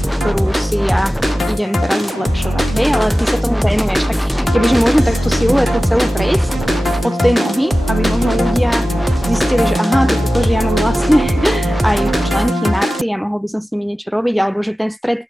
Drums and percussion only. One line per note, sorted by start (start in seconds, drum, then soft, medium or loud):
0.04 closed hi-hat medium
0.04 ride medium
0.04 cabasa medium
0.12 snare soft
0.21 closed hi-hat medium
0.21 ride medium
0.38 kick loud
0.38 closed hi-hat medium
0.38 ride medium
0.38 cabasa medium
0.55 snare loud
0.55 closed hi-hat medium
0.55 ride medium
0.63 cabasa soft
0.72 closed hi-hat medium
0.72 ride medium
0.72 cabasa medium
0.89 kick loud
0.89 closed hi-hat medium
0.89 ride medium
0.97 snare medium
1.06 snare medium
1.06 closed hi-hat medium
1.06 ride medium
1.06 cabasa medium
1.14 cabasa soft
1.23 snare loud
1.23 closed hi-hat medium
1.23 ride medium
1.32 snare soft
1.40 snare soft
1.40 open hi-hat medium
1.40 ride medium
1.40 cabasa medium
1.49 snare soft
1.57 closed hi-hat medium
1.57 ride medium
1.74 kick loud
1.74 snare soft
1.74 closed hi-hat medium
1.74 ride medium
1.74 cabasa medium
1.83 snare medium
1.91 snare loud
1.91 snare medium
1.91 closed hi-hat medium
1.91 ride medium
1.95 snare medium
1.95 ride medium
2.00 snare medium
2.00 ride medium
2.00 cabasa soft
2.04 snare medium
2.04 ride medium
2.08 snare soft
2.08 closed hi-hat loud
2.08 ride medium
2.08 cabasa medium
2.25 kick loud
2.25 closed hi-hat medium
2.25 ride medium
2.42 closed hi-hat medium
2.42 ride medium
2.42 cabasa medium
2.51 cabasa soft
2.59 snare loud
2.59 closed hi-hat medium
2.59 ride medium
2.68 snare medium
2.68 snare soft
2.76 snare loud
2.76 closed hi-hat medium
2.76 ride medium
2.76 cabasa medium
2.85 snare loud
2.85 snare soft
2.85 ride medium
2.93 snare loud
2.93 closed hi-hat medium
2.93 ride medium
3.02 snare loud
3.02 ride medium
3.10 kick loud
3.10 snare loud
3.10 closed hi-hat medium
3.10 ride medium
3.10 cabasa medium
3.19 snare loud
3.19 ride medium
3.27 snare loud
3.27 closed hi-hat medium
3.27 ride medium
3.36 cabasa soft
3.45 closed hi-hat loud
3.45 ride medium
3.45 cabasa medium
3.62 kick loud
3.62 closed hi-hat medium
3.62 ride medium
3.70 snare medium
3.79 snare medium
3.79 closed hi-hat medium
3.79 ride medium
3.79 cabasa medium
3.87 cabasa soft
3.96 snare loud
3.96 closed hi-hat medium
3.96 ride medium
4.04 snare soft
4.13 snare soft
4.13 open hi-hat medium
4.13 ride medium
4.13 cabasa medium
4.21 snare soft
4.30 snare loud
4.30 closed hi-hat medium
4.30 ride medium
4.38 snare medium
4.47 kick loud
4.47 snare loud
4.47 closed hi-hat loud
4.47 ride medium
4.47 cabasa medium
4.64 snare medium
4.64 snare loud
4.64 closed hi-hat medium
4.64 ride medium
4.72 kick medium
4.72 snare medium
4.72 cabasa soft
4.75 snare medium
4.81 snare soft
4.81 closed hi-hat loud
4.81 ride medium
4.81 cabasa medium
4.87 snare loud
4.98 kick loud
4.98 closed hi-hat medium
4.98 crash medium
4.98 ride medium
5.15 closed hi-hat loud
5.15 ride medium
5.15 cabasa medium
5.24 cabasa soft
5.32 snare loud
5.32 closed hi-hat medium
5.32 ride medium
5.41 snare medium
5.41 snare soft
5.49 closed hi-hat loud
5.49 ride medium
5.49 cabasa medium
5.58 snare soft
5.66 closed hi-hat medium
5.66 ride medium
5.83 kick loud
5.83 closed hi-hat loud
5.83 ride soft
5.83 ride medium
5.83 cabasa medium
6.00 snare loud
6.00 closed hi-hat medium
6.00 ride medium
6.09 cabasa soft
6.17 closed hi-hat loud
6.17 ride medium
6.17 cabasa medium
6.34 kick loud
6.34 closed hi-hat medium
6.34 ride medium
6.43 snare medium
6.51 snare medium
6.51 closed hi-hat medium
6.51 ride medium
6.51 cabasa medium
6.60 cabasa soft
6.68 snare loud
6.68 closed hi-hat medium
6.68 ride medium
6.77 snare soft
6.85 snare soft
6.85 open hi-hat medium
6.85 ride medium
6.85 cabasa medium
6.94 snare soft
7.03 closed hi-hat medium
7.03 ride medium
7.20 kick loud
7.20 snare soft
7.20 closed hi-hat medium
7.20 ride medium
7.20 cabasa medium
7.28 snare soft
7.37 snare loud
7.37 snare medium
7.37 closed hi-hat medium
7.37 ride medium
7.41 snare medium
7.41 ride medium
7.45 snare medium
7.45 ride medium
7.45 cabasa soft
7.49 snare medium
7.49 ride medium
7.54 snare soft
7.54 closed hi-hat loud
7.54 ride medium
7.54 cabasa medium
7.71 kick loud
7.71 closed hi-hat medium
7.71 ride medium
7.88 closed hi-hat medium
7.88 ride medium
7.88 cabasa medium
7.96 cabasa soft
8.05 snare loud
8.05 closed hi-hat medium
8.05 ride medium
8.13 snare medium
8.13 snare soft
8.22 closed hi-hat medium
8.22 ride medium
8.22 cabasa medium
8.30 snare soft
8.39 closed hi-hat medium
8.39 ride medium
8.56 kick loud
8.56 closed hi-hat medium
8.56 ride medium
8.56 cabasa medium
8.73 snare loud
8.73 closed hi-hat medium
8.73 ride medium
8.81 cabasa soft
8.90 closed hi-hat loud
8.90 ride medium
8.90 cabasa medium
9.07 kick loud
9.07 closed hi-hat medium
9.07 ride medium
9.16 snare medium
9.24 snare medium
9.24 closed hi-hat medium
9.24 ride medium
9.24 cabasa medium
9.33 cabasa soft
9.41 snare loud
9.41 closed hi-hat medium
9.41 ride medium
9.50 snare soft
9.58 snare soft
9.58 open hi-hat medium
9.58 ride medium
9.58 cabasa medium
9.67 snare soft
9.75 snare loud
9.75 closed hi-hat medium
9.75 ride medium
9.84 snare loud
9.84 ride medium
9.92 kick loud
9.92 snare soft
9.92 closed hi-hat medium
9.92 ride medium
9.92 cabasa medium
10.01 snare soft
10.09 snare loud
10.09 closed hi-hat medium
10.09 ride medium
10.18 snare medium
10.18 cabasa soft
10.26 snare soft
10.26 closed hi-hat medium
10.26 ride medium
10.26 cabasa medium
10.35 snare loud
10.35 ride medium
10.43 kick loud
10.43 closed hi-hat medium
10.43 ride medium
10.60 closed hi-hat medium
10.60 ride medium
10.60 cabasa medium
10.69 cabasa soft
10.78 snare loud
10.78 closed hi-hat medium
10.78 ride medium
10.86 snare medium
10.86 snare soft
10.95 closed hi-hat medium
10.95 ride medium
10.95 cabasa medium
11.03 snare soft
11.12 closed hi-hat medium
11.12 ride medium
11.29 kick loud
11.29 closed hi-hat medium
11.29 ride medium
11.29 cabasa medium
11.46 snare loud
11.46 closed hi-hat medium
11.46 ride medium
11.54 cabasa soft
11.63 closed hi-hat medium
11.63 ride medium
11.63 cabasa medium
11.80 kick loud
11.80 closed hi-hat medium
11.80 ride medium
11.88 snare medium
11.97 snare medium
11.97 closed hi-hat medium
11.97 ride medium
11.97 cabasa medium
12.05 cabasa soft
12.14 snare loud
12.14 closed hi-hat medium
12.14 ride medium
12.22 snare soft
12.31 snare soft
12.31 open hi-hat medium
12.31 ride medium
12.31 cabasa medium
12.39 snare soft
12.48 closed hi-hat medium
12.48 ride medium
12.65 kick loud
12.65 snare soft
12.65 closed hi-hat medium
12.65 ride medium
12.65 cabasa medium
12.74 snare soft
12.82 snare loud
12.82 snare medium
12.82 closed hi-hat medium
12.82 ride medium
12.86 snare medium
12.86 ride medium
12.91 snare medium
12.91 ride medium
12.91 cabasa soft
12.95 snare medium
12.95 ride medium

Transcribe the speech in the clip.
ktorú si ja idem teraz zlepšovať, hej, ale ty sa tomu venuješ. Tak kebyže môžeme tak tú siluetu celú prejsť, od tej nohy, aby možno ľudia zistili, že aha, ty koko, že ja mám vlastne aj členky, narty a mohol by som s nimi niečo robiť, alebo že ten stred